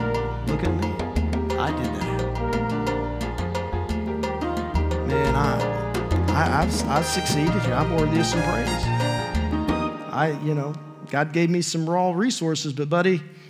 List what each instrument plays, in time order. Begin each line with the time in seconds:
Already playing: upright bass A#1, upright piano D3 D4 D5
0.00 trombone section A#3 A#4
0.14 upright piano D3 D4 D5, high conga, low agogo
0.31 high conga
0.48 upright piano F3 F4 G#4, high conga, high timbale, low agogo
0.65 upright bass F2, upright piano F3 F4 G#4, high conga, high timbale
0.82 high conga, high timbale, low agogo
0.99 upright bass F2, upright piano F3 F4 G#4, high conga, low timbale
1.15 upright bass D#2, high conga, low timbale, low agogo
1.33 upright piano G3 G4 A#4, high conga, low timbale
1.50 trombone section G3 G4, cowbell, high conga, low agogo
1.67 upright piano D#3 D#4 D#5, trombone section F3 F4, high conga, low agogo
1.84 cowbell, high conga
2.01 upright bass A#1, upright piano G3 G4 A#4, trombone section G3, high conga, low conga, low agogo
2.06 trombone section G4
2.19 cowbell, high conga, low conga
2.35 upright piano G3 G4 A#4, trombone section A#3, high conga, low agogo
2.41 trombone section A#4
2.53 upright bass A#1, cowbell, high conga, low timbale, low agogo
2.70 upright piano D3 D4 D5, high conga, low agogo
2.74 trombone section A#3 A#4
2.87 upright piano D3 D4 D5, cowbell, low agogo
3.04 high conga
3.21 upright piano F3 F4 G#4, cowbell, high conga, low agogo
3.38 upright bass F2, upright piano F3 F4 G#4, cowbell, high conga
3.55 cowbell, high conga, low agogo
3.72 upright bass F2, upright piano F3 F4 G#4, high conga
3.89 upright bass D#2, cowbell, high conga, low agogo
4.06 upright piano G3 G4 A#4, high conga
4.23 trombone section G3 G4, cowbell, high conga, low agogo
4.40 upright piano D#3 D#4 D#5, trombone section F3 F4, high conga, low agogo
4.57 cowbell, high conga
4.74 upright bass D#2, trombone section D#3 D#4, upright piano G3 G4 A#4, high conga, low conga, low agogo
4.91 cowbell, high conga, low conga
5.08 upright piano G3 G4 A#4, trombone section A#3 A#4, high conga, low agogo
5.25 upright bass A#1, cowbell, high conga, low agogo
5.42 upright piano D3 D4 D5, trombone section G#3 G#4, high conga, low agogo
5.60 upright piano D3 D4 D5, cowbell, low agogo
5.77 high conga
5.94 upright piano F3 F4 G#4, cowbell, high bongo, high conga, low agogo
6.10 upright bass F2, upright piano F3 F4 G#4, cowbell, high conga, high timbale
6.16 high bongo
6.28 cowbell, low bongo, high conga, high timbale, low agogo
6.45 upright piano F3 F4 G#4, high conga, low timbale
6.61 upright bass D#2, cowbell, high conga, low timbale, low agogo
6.73 low bongo
6.79 upright piano G3 G4 A#4, high conga, low timbale
6.84 low bongo
6.96 trumpet section D#5, cowbell, high conga, low agogo
7.00 trumpet section G5
7.13 upright piano G3 G4 A#4, high conga, low agogo
7.30 upright piano G3 G4 A#4, cowbell, high conga
7.47 upright bass A#1, upright piano D#3 D#4 D#5, trumpet section D5 F5, high conga, low conga, low agogo
7.64 trumpet section A#4 D#5, cowbell, high conga, low conga
7.81 upright piano G3 G4 A#4, high conga, low agogo
7.98 upright bass A#1, cowbell, high conga, low agogo
8.15 upright piano F3 F4 G#4, trumpet section D#5 G5, high conga, low agogo
8.32 upright piano D3 D4 D5, trumpet section F5 G#5, cowbell, low agogo
8.49 high conga
8.66 upright piano F3 F4 G#4, trumpet section F5 A#5, cowbell, high conga, low agogo
8.83 upright bass A#2, trumpet section G5 A#5, cowbell, high conga
9.00 upright piano D3 D4 D5, cowbell, high conga, low agogo
9.17 upright bass F2, upright piano F3 F4 G#4, high conga
9.34 upright bass D#2, cowbell, high conga, low agogo
9.51 upright piano D#3 D#4 D#5, high conga
9.68 upright bass D#2, upright piano D#3 A#3 D#4 G4 A#4 D#5, trumpet section D#6, low bongo, low conga, low timbale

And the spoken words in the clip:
Look at me. I did that. Man, I, I, have I've succeeded here. I'm worthy of some praise. I, you know, God gave me some raw resources, but buddy,